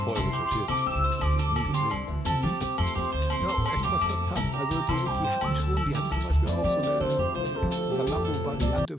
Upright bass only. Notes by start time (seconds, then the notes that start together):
0.17 C2
0.25 C3
0.51 C3
0.69 C3
0.87 C2
0.95 C#2
1.21 D2
1.65 D3
1.92 C2
2.08 D2
2.25 F2
2.43 F3
2.61 C2
2.79 F2
2.96 F2
3.14 D2
3.40 F2
3.57 A2
3.75 C2
3.85 F2
4.01 F2
4.35 C2
4.44 C3
4.71 C3
4.88 C3
5.07 C2
5.15 G2
5.42 D2
5.85 D3
6.11 C2
6.29 D2
6.46 F2
6.64 F3
7.01 D3
7.18 F2
7.35 C2
7.63 F3
8.07 F3
8.15 F2
8.52 D2
8.60 C2
8.77 C3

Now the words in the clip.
vorher recherchiert, ich habe das natürlich nie gesehen. Nie? Ja, echt was verpasst. Also die, die hatten schon, die hatten zum Beispiel auch so eine äh, Salambo-Variante